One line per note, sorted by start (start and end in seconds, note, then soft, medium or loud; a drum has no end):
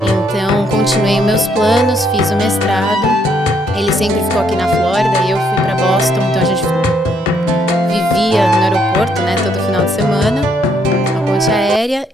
0.00 0.26 A2 medium
0.00 0.28 A4 medium
0.00 0.47 D5 medium
0.07 muted nylon-string guitar stroke medium
0.07 high bongo medium
0.07 high conga soft
0.07 low conga medium
0.07 maracas medium
0.28 0.48 B2 medium
0.28 0.70 D4 medium
0.28 high bongo soft
0.28 high conga soft
0.28 maracas soft
0.49 1.49 C3 medium
0.49 0.70 D3 medium
0.49 0.71 A3 medium
0.49 0.71 D4 medium
0.49 0.70 F4 medium
0.49 high bongo medium
0.49 low bongo medium
0.49 high conga medium
0.49 maracas soft
0.71 0.92 A3 medium
0.71 1.12 C4 medium
0.71 0.92 D4 medium
0.71 0.91 F4 medium
0.71 high conga medium
0.71 maracas medium
0.92 1.33 C3 medium
0.92 1.34 E3 medium
0.92 1.34 G3 medium
0.92 1.34 D4 medium
0.92 1.35 E4 medium
0.92 1.02 E5 medium
0.92 high bongo medium
0.92 high conga soft
0.92 maracas loud
1.13 1.54 G4 medium
1.13 1.57 E5 medium
1.13 high bongo soft
1.13 high conga soft
1.13 maracas soft
1.34 1.75 C3 medium
1.34 1.75 E3 medium
1.34 1.75 G3 medium
1.34 1.76 D4 medium
1.34 1.76 E4 medium
1.34 high bongo medium
1.34 high conga medium
1.34 maracas soft
1.55 2.15 G2 loud
1.55 1.97 C5 medium
1.55 1.98 A5 loud
1.55 high bongo soft
1.55 high conga soft
1.55 maracas medium
1.76 muted nylon-string guitar stroke medium
1.76 high bongo medium
1.76 high conga soft
1.76 maracas medium
1.97 2.39 G4 medium
1.97 2.58 G5 medium
1.97 high conga soft
1.97 maracas soft
2.18 2.91 G2 medium
2.18 2.39 E3 medium
2.18 2.40 G3 medium
2.18 2.39 D4 medium
2.18 2.38 E4 medium
2.18 high bongo medium
2.18 low bongo medium
2.18 high conga medium
2.18 maracas soft
2.39 2.60 E3 medium
2.39 2.60 G3 medium
2.39 2.60 B3 loud
2.39 2.60 D4 medium
2.39 2.60 E4 medium
2.39 high bongo soft
2.39 high conga soft
2.39 maracas medium
2.60 3.01 B2 medium
2.60 3.02 D3 medium
2.60 3.03 G3 medium
2.60 2.81 B3 medium
2.60 3.03 B3 medium
2.60 3.03 G4 medium
2.60 2.82 G5 loud
2.60 high bongo medium
2.60 high conga soft
2.60 maracas medium
2.82 3.23 G4 medium
2.82 3.03 B5 loud
2.82 high bongo soft
2.82 high conga soft
2.82 maracas soft
3.03 3.44 B2 medium
3.03 3.45 D3 medium
3.03 3.45 G3 medium
3.03 3.45 B3 medium
3.03 3.45 G4 medium
3.03 3.24 A5 loud
3.03 high bongo medium
3.03 high conga medium
3.03 maracas soft
3.24 3.64 D3 medium
3.24 3.65 B4 medium
3.24 3.85 G5 loud
3.24 high bongo soft
3.24 high conga medium
3.24 maracas medium
3.46 muted nylon-string guitar stroke medium
3.46 high bongo medium
3.46 high conga soft
3.46 low conga medium
3.46 maracas medium
3.67 3.86 G2 medium
3.67 4.08 D4 medium
3.67 high bongo soft
3.67 high conga soft
3.67 low conga medium
3.67 maracas soft
3.87 4.88 F2 medium
3.87 4.08 D3 soft
3.87 4.08 G3 medium
3.87 4.08 B3 medium
3.87 4.08 G4 medium
3.87 high bongo medium
3.87 low bongo medium
3.87 high conga medium
3.87 maracas soft
4.09 4.30 D3 soft
4.09 4.30 G3 medium
4.09 4.50 A3 loud
4.09 4.30 B3 medium
4.09 4.29 G4 medium
4.09 maracas medium
4.30 4.71 C3 medium
4.30 4.72 F3 medium
4.30 4.72 A3 medium
4.30 4.72 C4 medium
4.30 4.72 F4 medium
4.30 4.51 F5 medium
4.30 high bongo medium
4.30 high conga soft
4.30 maracas medium
4.51 4.92 F4 medium
4.51 4.92 F5 loud
4.51 high bongo soft
4.51 high conga soft
4.51 maracas soft
4.72 5.14 C3 medium
4.72 5.14 F3 medium
4.72 5.14 A3 medium
4.72 5.15 C4 medium
4.72 5.15 F4 medium
4.72 high bongo medium
4.72 high conga medium
4.72 maracas soft
4.93 5.53 C3 medium
4.93 5.34 A4 medium
4.93 5.33 A5 loud
4.93 high bongo soft
4.93 high conga soft
4.93 maracas medium
5.15 muted nylon-string guitar stroke medium
5.15 high bongo medium
5.15 high conga soft
5.15 maracas medium
5.35 5.77 F4 medium
5.35 6.02 G5 loud
5.35 high conga soft
5.35 maracas soft
5.57 6.56 C3 medium
5.57 5.77 F3 soft
5.57 5.78 A3 medium
5.57 5.77 C4 medium
5.57 5.77 F4 medium
5.57 high bongo medium
5.57 low bongo medium
5.57 high conga medium
5.57 maracas soft
5.78 5.99 F3 medium
5.78 5.99 A3 medium
5.78 5.98 C4 loud
5.78 5.99 C4 medium
5.78 5.98 F4 medium
5.78 high bongo soft
5.78 high conga soft
5.78 maracas medium
5.99 6.40 C3 medium
5.99 6.40 E3 medium
5.99 6.41 A#3 medium
5.99 6.20 C4 medium
5.99 6.41 C4 medium
5.99 6.41 E4 medium
5.99 6.20 E5 loud
5.99 high bongo medium
5.99 high conga soft
5.99 maracas medium
6.20 6.61 G4 medium
6.20 6.40 E5 medium
6.20 high bongo soft
6.20 high conga soft
6.20 maracas soft
6.41 6.83 C3 medium
6.41 6.82 E3 medium
6.41 6.83 A#3 medium
6.41 6.83 C4 medium
6.41 6.84 E4 medium
6.41 6.61 C5 medium
6.41 high bongo medium
6.41 high conga medium
6.41 maracas soft
6.62 7.02 E3 medium
6.62 7.04 C5 medium
6.62 7.22 C5 medium
6.62 high bongo soft
6.62 high conga medium
6.62 maracas medium
6.84 muted nylon-string guitar stroke medium
6.84 high bongo medium
6.84 high conga soft
6.84 low conga medium
6.84 maracas medium
7.05 7.24 E3 medium
7.05 7.46 E4 medium
7.05 high bongo soft
7.05 high conga soft
7.05 low conga medium
7.05 maracas soft
7.26 7.46 E3 medium
7.26 7.99 F3 medium
7.26 7.47 A#3 soft
7.26 7.47 C4 medium
7.26 7.46 E4 medium
7.26 high bongo medium
7.26 low bongo medium
7.26 high conga medium
7.26 maracas soft
7.47 7.68 E3 medium
7.47 7.88 A3 medium
7.47 7.68 A#3 medium
7.47 7.68 C4 medium
7.47 7.67 E4 medium
7.47 high conga medium
7.47 maracas medium
7.68 8.09 C3 medium
7.68 8.10 F3 medium
7.68 8.10 A3 medium
7.68 8.10 C4 medium
7.68 8.10 F4 medium
7.68 7.88 F5 medium
7.68 high bongo medium
7.68 high conga soft
7.68 maracas loud
7.90 8.30 F4 medium
7.90 8.29 F5 loud
7.90 high bongo soft
7.90 high conga soft
7.90 maracas soft
8.11 8.52 C3 medium
8.11 8.52 F3 medium
8.11 8.52 A3 medium
8.11 8.53 C4 medium
8.11 8.53 F4 medium
8.11 high bongo medium
8.11 high conga medium
8.11 maracas soft
8.31 8.91 A2 loud
8.31 8.73 A4 medium
8.31 8.72 A5 loud
8.31 high bongo soft
8.31 high conga soft
8.31 maracas medium
8.53 muted nylon-string guitar stroke medium
8.53 high bongo medium
8.53 high conga soft
8.53 maracas medium
8.74 9.15 F4 medium
8.74 9.19 G5 medium
8.74 high conga soft
8.74 maracas soft
8.94 9.94 G2 medium
8.94 9.15 F3 medium
8.94 9.15 A3 medium
8.94 9.15 C4 medium
8.94 9.14 F4 medium
8.94 high bongo medium
8.94 low bongo medium
8.94 high conga medium
8.94 maracas soft
9.16 9.37 F3 medium
9.16 9.37 A3 medium
9.16 9.36 B3 loud
9.16 9.36 C4 medium
9.16 9.36 F4 medium
9.16 9.39 F5 medium
9.16 high bongo soft
9.16 high conga soft
9.16 maracas medium
9.37 9.77 B2 medium
9.37 9.78 D3 medium
9.37 9.78 G3 medium
9.37 9.57 B3 medium
9.37 9.79 B3 medium
9.37 9.79 G4 medium
9.37 9.59 E5 medium
9.37 high bongo medium
9.37 high conga soft
9.37 maracas medium
9.58 9.99 G4 medium
9.58 9.98 D5 medium
9.58 high bongo soft
9.58 high conga soft
9.58 maracas soft
9.79 10.20 B2 medium
9.79 10.20 D3 medium
9.79 10.20 G3 medium
9.79 10.21 B3 medium
9.79 10.21 G4 medium
9.79 high bongo medium
9.79 high conga medium
9.79 maracas soft
10.00 10.40 D3 loud
10.00 10.41 B4 medium
10.00 10.21 F5 medium
10.00 high bongo soft
10.00 high conga medium
10.00 maracas medium
10.21 10.45 E5 medium
10.21 muted nylon-string guitar stroke medium
10.21 high bongo medium
10.21 high conga soft
10.21 low conga medium
10.21 maracas medium
10.42 10.62 D3 medium
10.42 10.84 D4 medium
10.42 10.85 D5 medium
10.42 high conga soft
10.42 low conga medium
10.42 maracas soft
10.63 11.63 C3 medium
10.63 10.84 D3 medium
10.63 10.84 G3 medium
10.63 10.84 B3 medium
10.63 10.83 G4 medium
10.63 low bongo loud
10.63 high conga medium
10.63 maracas soft
10.84 11.06 D3 medium
10.84 11.05 G3 medium
10.84 11.05 B3 medium
10.84 11.05 C4 loud
10.84 11.05 G4 medium
10.84 high conga medium
10.84 maracas medium
10.92 low bongo loud
11.06 11.23 E4 medium
11.06 high bongo medium
11.06 high conga soft
11.06 maracas loud
11.21 11.36 D4 medium
11.26 11.68 G4 medium
11.26 high bongo soft
11.26 high conga soft
11.26 maracas soft
11.35 11.69 E4 loud
11.47 high bongo medium
11.47 high conga medium
11.47 maracas soft
11.69 11.76 G2 loud
11.69 11.76 G4 loud
11.69 11.76 C5 medium
11.69 high bongo soft
11.69 high conga soft
11.69 maracas medium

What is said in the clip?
Então, continuei os meus planos, fiz o mestrado. Ele sempre ficou aqui na Flórida e eu fui para Boston, então a gente vivia no aeroporto, né, todo final de semana, uhum. a ponte aérea.